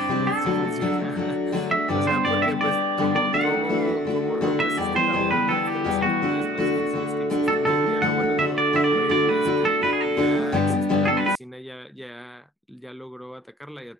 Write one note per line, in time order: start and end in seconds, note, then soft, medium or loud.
0.00 0.10 D4 medium
0.00 0.28 D5 medium
0.09 0.27 C3 medium
0.09 0.28 G3 medium
0.09 0.28 C4 medium
0.09 0.27 D4 medium
0.09 0.25 G4 medium
0.26 0.46 C4 soft
0.26 0.45 D4 soft
0.26 0.45 G4 medium
0.26 0.95 A4 medium
0.44 0.63 D3 medium
0.44 0.64 F#3 medium
0.44 0.64 A3 medium
0.44 0.62 D4 medium
0.44 0.60 F#4 medium
0.61 0.81 A3 soft
0.61 0.81 D4 soft
0.61 0.80 F#4 soft
0.81 0.99 D3 medium
0.81 1.00 F#3 medium
0.81 1.00 A3 medium
0.81 0.99 D4 medium
0.81 0.97 F#4 medium
0.98 1.16 A3 soft
0.98 1.17 D4 soft
0.98 1.17 F#4 medium
1.16 1.52 F#3 medium
1.16 1.52 A3 medium
1.16 1.53 D4 medium
1.16 1.53 F#4 medium
1.52 1.71 D3 medium
1.52 1.71 F#3 medium
1.52 1.71 A3 medium
1.52 1.71 D4 medium
1.52 1.69 F#4 medium
1.70 1.89 A3 soft
1.70 1.89 D4 soft
1.70 1.89 F#4 soft
1.70 1.89 E5 medium
1.88 2.07 G2 medium
1.88 2.07 D3 medium
1.88 2.07 G3 medium
1.88 2.08 B3 medium
1.88 2.07 D4 medium
1.88 2.06 G4 medium
1.88 2.07 D5 medium
2.07 2.25 G3 soft
2.07 2.26 B3 soft
2.07 2.26 D4 soft
2.07 2.25 G4 soft
2.07 2.26 C5 medium
2.25 2.43 G2 medium
2.25 2.44 D3 medium
2.25 2.44 G3 medium
2.25 2.44 B3 medium
2.25 2.43 D4 medium
2.25 2.41 G4 medium
2.25 2.42 D5 medium
2.42 2.60 G3 soft
2.42 2.62 B3 soft
2.42 2.62 D4 soft
2.42 2.61 G4 soft
2.42 2.47 E5 medium
2.61 2.97 G3 medium
2.61 2.98 B3 medium
2.61 2.98 D4 medium
2.61 3.15 D5 medium
2.65 2.99 G4 medium
2.97 3.15 G2 medium
2.97 3.16 D3 medium
2.97 3.16 G3 medium
2.97 3.15 B3 medium
2.97 3.15 D4 medium
2.97 3.13 G4 medium
3.15 3.32 G3 soft
3.15 3.33 B3 soft
3.15 3.33 D4 soft
3.15 3.33 G4 medium
3.15 3.34 D5 medium
3.33 3.51 D3 medium
3.33 3.52 A3 medium
3.33 3.51 D4 medium
3.33 3.49 F#4 medium
3.33 3.84 F#5 medium
3.51 3.68 A3 soft
3.51 3.69 D4 soft
3.51 3.69 F#4 soft
3.69 3.87 D3 medium
3.69 3.88 A3 medium
3.69 3.88 D4 medium
3.69 3.86 F#4 medium
3.84 4.05 F#4 medium
3.84 4.02 E5 medium
3.89 4.05 A3 soft
3.89 4.06 D4 soft
4.05 4.40 D3 medium
4.05 4.41 A3 medium
4.05 4.41 D4 medium
4.05 4.42 F#4 medium
4.41 4.59 D3 medium
4.41 4.60 A3 medium
4.41 4.60 D4 medium
4.41 4.58 F#4 loud
4.59 4.78 A3 soft
4.59 4.78 D4 soft
4.59 4.78 F#4 medium
4.59 4.78 E5 medium
4.77 4.95 E2 medium
4.77 4.95 B2 medium
4.77 4.95 E3 medium
4.77 4.95 G3 medium
4.77 4.94 B3 medium
4.77 4.92 G4 medium
4.77 4.96 D5 medium
4.94 5.12 E3 soft
4.94 5.13 G3 soft
4.94 5.13 B3 soft
4.94 5.13 G4 soft
4.94 5.30 C5 medium
5.12 5.31 E2 medium
5.12 5.31 B2 medium
5.12 5.32 E3 medium
5.12 5.32 G3 medium
5.12 5.31 B3 medium
5.12 5.30 G4 medium
5.31 5.46 E3 soft
5.31 5.48 G3 soft
5.31 5.49 B3 soft
5.31 5.49 G4 soft
5.31 5.50 B4 medium
5.48 5.84 E3 medium
5.48 5.85 G3 medium
5.48 5.85 B3 medium
5.48 5.86 G4 medium
5.48 5.67 A4 medium
5.67 6.02 G4 medium
5.84 6.03 E2 medium
5.84 6.03 B2 medium
5.84 6.04 E3 medium
5.84 6.04 G3 medium
5.84 6.04 B3 medium
5.84 6.02 G4 medium
6.02 6.22 G3 soft
6.02 6.22 B3 medium
6.02 7.25 F#4 medium
6.02 6.22 G4 medium
6.07 6.21 E3 soft
6.22 6.40 D3 medium
6.22 6.40 A3 medium
6.22 6.40 D4 medium
6.22 6.38 F#4 medium
6.39 6.57 A3 soft
6.39 6.59 D4 soft
6.39 6.58 F#4 soft
6.58 6.76 D3 medium
6.58 6.76 A3 medium
6.58 6.76 D4 medium
6.58 6.74 F#4 loud
6.76 6.94 A3 soft
6.76 6.95 D4 soft
6.76 6.94 F#4 medium
6.93 7.29 D3 medium
6.93 7.30 A3 medium
6.93 7.30 D4 medium
6.93 7.31 F#4 medium
7.30 7.48 D3 medium
7.30 7.48 A3 medium
7.30 7.48 D4 medium
7.30 7.47 F#4 medium
7.48 7.66 A3 soft
7.48 7.67 D4 medium
7.48 7.66 F#4 medium
7.48 7.53 A4 medium
7.65 7.84 D3 medium
7.65 7.85 A3 medium
7.65 7.85 D4 medium
7.65 7.83 F#4 medium
7.65 8.03 A4 medium
7.84 8.02 A3 soft
7.84 8.02 D4 medium
7.84 8.02 F#4 medium
8.02 8.20 D3 medium
8.02 8.20 A3 medium
8.02 8.21 D4 medium
8.02 8.19 F#4 medium
8.02 8.38 F#5 loud
8.20 8.38 A3 soft
8.20 8.39 D4 soft
8.20 8.38 F#4 medium
8.38 8.72 D3 medium
8.38 8.73 A3 medium
8.38 8.74 D4 medium
8.38 8.74 F#4 medium
8.38 8.44 E5 loud
8.58 8.75 D5 medium
8.73 8.92 D3 medium
8.73 8.92 A3 medium
8.73 8.92 D4 medium
8.73 8.90 F#4 medium
8.73 8.84 E5 loud
8.84 9.10 D5 loud
8.91 9.09 A3 soft
8.91 9.09 D4 medium
8.91 9.10 F#4 medium
9.09 9.28 D3 medium
9.09 9.28 A3 medium
9.09 9.27 D4 medium
9.09 9.26 F#4 medium
9.09 9.29 D5 loud
9.27 9.44 A3 soft
9.27 9.45 D4 soft
9.27 9.46 F#4 medium
9.27 9.65 B4 loud
9.45 9.64 D3 medium
9.45 9.64 A3 medium
9.45 9.63 D4 medium
9.45 9.61 F#4 medium
9.62 9.81 A3 soft
9.62 9.82 D4 soft
9.62 9.81 F#4 medium
9.62 9.82 A4 medium
9.81 10.16 D3 medium
9.81 10.17 A3 medium
9.81 10.17 D4 medium
9.81 10.18 F#4 medium
9.81 9.92 B4 medium
9.93 10.01 G#4 medium
10.01 10.36 A4 medium
10.17 10.36 D3 medium
10.17 10.36 A3 medium
10.17 10.35 D4 medium
10.17 10.34 F#4 medium
10.35 10.53 A3 soft
10.35 10.53 D4 medium
10.35 10.54 F#4 medium
10.52 10.71 G2 medium
10.52 10.71 D3 loud
10.52 10.72 G3 loud
10.52 10.72 B3 medium
10.52 10.71 D4 medium
10.52 10.69 G4 loud
10.70 10.89 G3 soft
10.70 10.89 B3 soft
10.70 10.90 D4 medium
10.70 10.89 G4 medium
10.89 11.08 G2 medium
10.89 11.08 D3 medium
10.89 11.08 G3 loud
10.89 11.08 B3 medium
10.89 11.07 D4 medium
10.89 11.06 G4 medium
11.05 11.26 D4 soft
11.05 11.26 G4 medium
11.05 11.08 G#4 medium
11.05 11.17 A4 medium
11.10 11.24 G3 soft
11.10 11.25 B3 soft
11.17 11.25 B4 medium
11.25 11.35 G3 medium
11.25 11.35 B3 medium
11.25 11.35 D4 medium
11.25 11.35 G4 medium
11.25 11.35 B4 medium